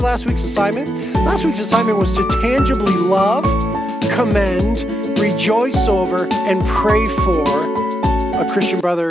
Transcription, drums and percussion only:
0.15 shaker medium
0.28 kick medium
0.44 shaker soft
0.56 cross-stick loud
0.56 shaker medium
0.72 shaker medium
0.87 shaker soft
1.02 shaker medium
1.15 kick loud
1.15 crash medium
1.15 shaker medium
1.30 shaker soft
1.59 snare soft
1.59 shaker medium
1.72 snare loud
1.72 shaker medium
1.88 shaker medium
2.01 kick medium
2.16 shaker soft
2.30 kick medium
2.30 shaker medium
2.45 shaker medium
2.58 kick loud
2.74 shaker soft
2.87 snare loud
2.87 shaker medium
3.03 shaker medium
3.17 shaker soft
3.31 shaker medium
3.44 kick loud
3.44 shaker medium
3.60 shaker soft
3.89 snare soft
3.89 shaker medium
4.02 snare loud
4.02 shaker medium
4.18 shaker medium
4.31 kick medium
4.46 shaker soft
4.59 kick medium
4.59 shaker medium
4.75 shaker medium
5.03 shaker soft
5.16 snare loud
5.16 shaker medium
5.31 shaker medium
5.45 shaker soft
5.61 shaker medium
5.73 kick loud
5.73 shaker medium
5.89 shaker soft
6.18 snare soft
6.18 shaker medium
6.31 snare loud
6.31 shaker medium
6.48 shaker medium
6.60 kick medium
6.76 shaker soft
6.89 kick medium
6.89 shaker medium
7.05 shaker medium
7.18 kick loud
7.33 shaker soft
7.46 snare loud
7.46 shaker medium
7.62 shaker medium
7.76 shaker soft
7.91 shaker medium
8.04 kick loud
8.04 shaker medium
8.20 shaker soft
8.33 shaker medium
8.48 snare soft
8.48 shaker medium
8.62 snare loud
8.62 shaker medium

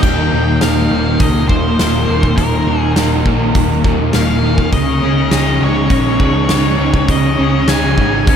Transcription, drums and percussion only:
0.03 kick loud
0.03 crash medium
0.61 snare loud
0.61 open hi-hat soft
1.20 kick loud
1.20 open hi-hat soft
1.49 kick medium
1.79 snare loud
1.79 open hi-hat soft
2.23 kick medium
2.38 kick medium
2.38 open hi-hat medium
2.96 snare loud
2.96 open hi-hat soft
3.26 kick medium
3.55 kick loud
3.55 open hi-hat soft
3.84 kick medium
4.13 snare medium
4.13 open hi-hat soft
4.58 kick medium
4.72 kick medium
4.72 open hi-hat soft
5.31 snare medium
5.31 open hi-hat soft
5.90 kick loud
5.90 open hi-hat soft
6.20 kick medium
6.49 snare loud
6.49 open hi-hat soft
6.94 kick medium
7.08 kick medium
7.08 open hi-hat soft
7.68 snare loud
7.68 open hi-hat soft
7.98 kick medium
8.27 kick loud
8.27 open hi-hat soft

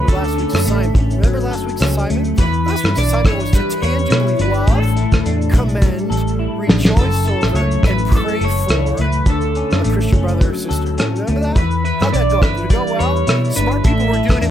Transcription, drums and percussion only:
0.08 kick loud
0.08 closed hi-hat medium
0.08 shaker medium
0.24 shaker soft
0.38 closed hi-hat soft
0.38 shaker soft
0.53 cross-stick medium
0.53 shaker soft
0.67 closed hi-hat medium
0.67 shaker medium
0.83 shaker medium
0.95 kick medium
0.95 closed hi-hat soft
0.95 shaker soft
1.11 shaker medium
1.23 kick loud
1.23 closed hi-hat medium
1.23 shaker medium
1.40 shaker medium
1.53 closed hi-hat soft
1.53 shaker medium
1.69 shaker medium
1.80 cross-stick loud
1.80 closed hi-hat medium
1.80 shaker medium
1.99 shaker soft
2.10 closed hi-hat soft
2.10 shaker medium
2.24 shaker soft
2.38 kick loud
2.38 closed hi-hat medium
2.38 shaker medium
2.53 shaker soft
2.68 closed hi-hat soft
2.68 shaker soft
2.83 cross-stick medium
2.83 shaker soft
2.97 closed hi-hat medium
2.97 shaker medium
3.12 shaker medium
3.25 kick medium
3.25 cross-stick medium
3.25 closed hi-hat soft
3.25 shaker medium
3.40 shaker medium
3.53 kick medium
3.53 closed hi-hat medium
3.53 shaker medium
3.70 shaker medium
3.83 closed hi-hat medium
3.83 shaker medium
3.99 shaker medium
4.10 cross-stick loud
4.10 closed hi-hat medium
4.10 shaker medium
4.28 shaker soft
4.39 closed hi-hat medium
4.39 shaker medium
4.54 shaker soft
4.67 kick loud
4.67 closed hi-hat medium
4.67 shaker medium
4.83 shaker medium
4.97 closed hi-hat soft
4.97 shaker soft
5.12 kick medium
5.12 cross-stick medium
5.12 shaker soft
5.26 closed hi-hat medium
5.26 shaker medium
5.42 shaker medium
5.54 kick medium
5.54 closed hi-hat medium
5.54 shaker medium
5.69 shaker medium
5.82 kick loud
5.82 closed hi-hat medium
5.82 shaker medium
5.99 shaker medium
6.12 closed hi-hat medium
6.12 shaker medium
6.27 shaker medium
6.69 snare medium
6.85 snare medium
6.97 kick loud
6.97 closed hi-hat medium
6.97 shaker medium
7.12 shaker medium
7.26 closed hi-hat soft
7.26 shaker soft
7.41 cross-stick medium
7.41 shaker soft
7.55 closed hi-hat medium
7.55 shaker medium
7.71 shaker soft
7.83 kick loud
7.83 cross-stick medium
7.83 closed hi-hat medium
7.83 shaker soft
7.98 shaker medium
8.12 kick loud
8.12 closed hi-hat medium
8.12 shaker medium
8.28 shaker soft
8.41 closed hi-hat soft
8.41 shaker soft
8.57 shaker soft
8.68 cross-stick loud
8.68 closed hi-hat medium
8.68 shaker medium
8.86 shaker medium
8.97 closed hi-hat medium
8.97 shaker medium
9.12 shaker medium
9.26 kick loud
9.26 closed hi-hat medium
9.26 shaker medium
9.41 shaker soft
9.55 closed hi-hat soft
9.55 shaker soft
9.71 cross-stick medium
9.71 shaker soft
9.84 closed hi-hat medium
9.84 shaker medium
10.00 shaker soft
10.13 kick medium
10.13 closed hi-hat medium
10.13 shaker medium
10.28 shaker medium
10.41 kick loud
10.41 closed hi-hat medium
10.41 shaker medium
10.58 shaker soft
10.71 closed hi-hat medium
10.71 shaker medium
10.86 shaker soft
10.98 cross-stick loud
10.98 closed hi-hat medium
10.98 shaker medium
11.16 shaker soft
11.27 closed hi-hat medium
11.27 shaker medium
11.42 shaker soft
11.56 kick loud
11.56 closed hi-hat medium
11.56 shaker medium
11.71 shaker soft
11.85 closed hi-hat soft
11.85 shaker soft
12.00 cross-stick medium
12.00 shaker soft
12.14 closed hi-hat medium
12.14 shaker medium
12.30 shaker medium
12.42 kick medium
12.42 cross-stick medium
12.42 closed hi-hat medium
12.42 shaker medium
12.57 shaker medium
12.70 kick loud
12.70 closed hi-hat medium
12.70 shaker medium
12.87 shaker medium
13.00 closed hi-hat medium
13.00 shaker medium
13.16 shaker soft
13.27 cross-stick loud
13.27 closed hi-hat medium
13.27 shaker medium
13.45 shaker soft
13.56 closed hi-hat medium
13.56 shaker medium
13.71 shaker soft
13.84 kick loud
13.84 closed hi-hat medium
13.84 shaker medium
14.00 shaker soft
14.13 closed hi-hat soft
14.13 shaker soft
14.28 kick medium
14.28 cross-stick medium
14.28 shaker soft
14.42 closed hi-hat medium
14.42 shaker medium

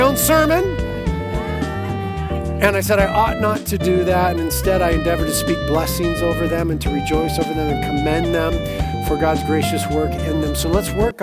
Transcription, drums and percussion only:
0.10 high conga medium
0.23 closed hi-hat medium
0.37 low conga medium
0.51 closed hi-hat medium
0.65 low conga soft
0.79 kick medium
0.79 closed hi-hat medium
0.93 low conga medium
1.07 kick loud
1.07 closed hi-hat medium
1.07 high conga medium
1.07 low conga soft
1.34 kick medium
1.34 closed hi-hat medium
1.34 low conga medium
1.62 snare loud
1.62 closed hi-hat medium
1.62 low conga soft
1.89 closed hi-hat medium
1.89 low conga medium
2.03 high conga medium
2.17 closed hi-hat medium
2.31 low conga medium
2.45 closed hi-hat medium
2.59 low conga soft
2.73 closed hi-hat medium
2.73 low conga soft
2.86 low conga medium
2.99 kick loud
2.99 closed hi-hat medium
2.99 high conga medium
2.99 low conga soft
3.27 kick medium
3.27 closed hi-hat medium
3.27 low conga medium
3.54 snare loud
3.54 closed hi-hat medium
3.54 low conga soft
3.81 closed hi-hat medium
3.81 low conga medium
3.95 high conga medium
4.10 closed hi-hat medium
4.23 low conga medium
4.37 closed hi-hat medium
4.50 low conga soft
4.63 kick medium
4.63 closed hi-hat medium
4.63 low conga soft
4.77 low conga medium
4.91 kick loud
4.91 closed hi-hat medium
4.91 high conga medium
4.91 low conga soft
5.19 kick medium
5.19 closed hi-hat medium
5.19 low conga loud
5.33 low conga soft
5.47 snare loud
5.47 closed hi-hat medium
5.61 low conga soft
5.75 closed hi-hat medium
5.75 low conga medium
5.89 high conga medium
6.03 closed hi-hat medium
6.17 high conga soft
6.31 closed hi-hat medium
6.31 high conga medium
6.45 high conga medium
6.58 closed hi-hat medium
6.58 low conga medium
6.72 low conga medium
6.85 kick loud
6.85 closed hi-hat medium
6.85 high conga medium
6.85 low conga soft
7.14 kick medium
7.14 snare soft
7.14 closed hi-hat medium
7.14 low conga medium
7.41 snare loud
7.41 closed hi-hat medium
7.41 low conga soft
7.68 closed hi-hat medium
7.68 low conga medium
7.82 high conga medium
7.97 closed hi-hat medium
8.10 low conga medium
8.25 closed hi-hat medium
8.38 low conga soft
8.52 kick medium
8.52 closed hi-hat medium
8.65 low conga medium
8.79 kick loud
8.79 closed hi-hat medium
8.79 high conga medium
8.79 low conga soft
9.07 kick medium
9.07 closed hi-hat medium
9.07 low conga medium
9.35 snare loud
9.35 closed hi-hat medium
9.35 low conga soft
9.62 closed hi-hat medium
9.62 low conga medium
9.77 high conga medium
9.91 closed hi-hat medium
10.04 low conga medium
10.19 snare soft
10.19 closed hi-hat medium
10.32 low conga soft
10.45 closed hi-hat medium
10.45 low conga soft
10.59 low conga medium
10.73 kick loud
10.73 closed hi-hat medium
10.73 high conga medium
10.73 low conga soft
11.00 kick medium
11.00 snare soft
11.00 closed hi-hat medium
11.00 low conga medium

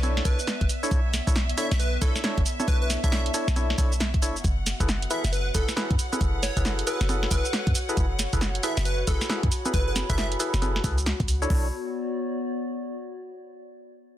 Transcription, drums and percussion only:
0.03 closed hi-hat medium
0.03 high conga medium
0.03 shaker soft
0.17 snare medium
0.25 kick loud
0.25 open hi-hat loud
0.25 shaker medium
0.39 shaker soft
0.47 snare loud
0.47 open hi-hat medium
0.47 shaker soft
0.61 kick loud
0.61 closed hi-hat medium
0.69 open hi-hat loud
0.69 shaker medium
0.83 shaker soft
0.91 kick loud
0.91 closed hi-hat medium
0.91 shaker soft
1.14 snare medium
1.14 open hi-hat loud
1.14 shaker medium
1.27 kick medium
1.27 closed hi-hat medium
1.27 shaker soft
1.36 snare loud
1.36 shaker soft
1.49 closed hi-hat medium
1.58 open hi-hat loud
1.58 shaker medium
1.72 snare medium
1.72 closed hi-hat medium
1.72 shaker soft
1.80 closed hi-hat medium
1.80 shaker soft
2.02 kick loud
2.02 open hi-hat loud
2.02 shaker medium
2.16 snare medium
2.16 shaker soft
2.24 snare loud
2.24 shaker soft
2.38 kick loud
2.38 closed hi-hat medium
2.46 open hi-hat loud
2.46 shaker medium
2.60 high conga medium
2.60 shaker soft
2.68 kick loud
2.68 closed hi-hat medium
2.68 shaker soft
2.90 snare medium
2.90 open hi-hat loud
2.90 shaker medium
3.04 kick medium
3.04 closed hi-hat medium
3.04 shaker soft
3.12 snare loud
3.12 shaker soft
3.26 closed hi-hat medium
3.34 open hi-hat loud
3.34 shaker medium
3.48 snare medium
3.48 closed hi-hat medium
3.48 shaker soft
3.56 closed hi-hat medium
3.56 high conga medium
3.56 shaker soft
3.70 snare medium
3.78 kick loud
3.78 open hi-hat loud
3.78 shaker medium
3.92 shaker soft
4.00 snare loud
4.00 open hi-hat medium
4.00 shaker soft
4.14 kick loud
4.14 closed hi-hat medium
4.22 open hi-hat loud
4.22 shaker medium
4.36 shaker soft
4.44 kick loud
4.44 closed hi-hat medium
4.44 shaker soft
4.67 snare medium
4.67 open hi-hat loud
4.67 shaker medium
4.80 kick medium
4.80 closed hi-hat medium
4.80 shaker soft
4.89 snare loud
4.89 shaker soft
5.02 closed hi-hat medium
5.11 open hi-hat loud
5.11 shaker medium
5.25 snare soft
5.25 closed hi-hat medium
5.25 shaker soft
5.33 closed hi-hat medium
5.33 shaker soft
5.55 kick loud
5.55 open hi-hat loud
5.55 shaker medium
5.69 snare medium
5.69 shaker soft
5.77 snare loud
5.77 shaker soft
5.91 kick loud
5.91 closed hi-hat medium
5.99 open hi-hat loud
5.99 shaker medium
6.13 high conga medium
6.13 shaker soft
6.21 kick loud
6.21 closed hi-hat medium
6.21 shaker soft
6.43 snare medium
6.43 open hi-hat loud
6.43 shaker medium
6.57 kick medium
6.57 closed hi-hat medium
6.57 shaker soft
6.65 snare loud
6.65 shaker soft
6.79 closed hi-hat medium
6.87 open hi-hat loud
6.87 shaker medium
7.01 snare medium
7.01 closed hi-hat medium
7.01 shaker soft
7.09 closed hi-hat medium
7.09 high conga medium
7.09 shaker soft
7.23 snare medium
7.31 kick loud
7.31 open hi-hat loud
7.31 shaker medium
7.45 shaker soft
7.53 snare loud
7.53 open hi-hat medium
7.53 shaker soft
7.67 kick loud
7.67 closed hi-hat medium
7.75 open hi-hat loud
7.75 shaker medium
7.89 shaker soft
7.97 kick loud
7.97 closed hi-hat medium
7.97 shaker soft
8.19 snare medium
8.19 open hi-hat loud
8.19 shaker medium
8.33 kick medium
8.33 closed hi-hat medium
8.33 shaker soft
8.41 snare loud
8.41 shaker soft
8.55 closed hi-hat medium
8.63 open hi-hat loud
8.63 shaker medium
8.77 snare medium
8.77 closed hi-hat medium
8.77 shaker soft
8.85 closed hi-hat medium
8.85 shaker soft
9.07 kick loud
9.07 open hi-hat loud
9.07 shaker medium
9.21 snare medium
9.21 shaker soft
9.30 snare loud
9.30 shaker soft
9.43 kick loud
9.43 closed hi-hat medium
9.52 open hi-hat loud
9.52 shaker medium
9.66 high conga medium
9.66 shaker soft
9.74 kick loud
9.74 closed hi-hat medium
9.74 shaker soft
9.96 snare medium
9.96 open hi-hat loud
9.96 high conga medium
9.96 shaker medium
10.10 kick medium
10.10 closed hi-hat medium
10.10 shaker soft
10.18 snare loud
10.18 shaker soft
10.32 closed hi-hat medium
10.40 open hi-hat loud
10.40 shaker medium
10.54 snare medium
10.54 closed hi-hat medium
10.54 shaker soft
10.62 closed hi-hat medium
10.62 high conga medium
10.62 shaker soft
10.76 snare medium
10.84 kick loud
10.84 open hi-hat loud
10.84 shaker medium
10.98 closed hi-hat soft
10.98 shaker soft
11.06 snare loud
11.06 open hi-hat medium
11.06 shaker soft
11.20 kick loud
11.20 closed hi-hat medium
11.28 open hi-hat loud
11.28 shaker medium
11.42 shaker soft
11.50 kick loud
11.50 open hi-hat medium

